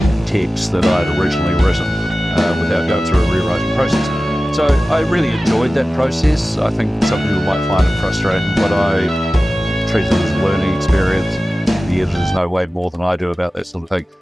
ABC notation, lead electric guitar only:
X:1
M:4/4
L:1/8
Q:"Swing" 1/4=77
K:Amix
V:1 name="Lead electric guitar"
z2 f e f f2 e | c6 z2 | z2 f e f f2 e | c6 z g |]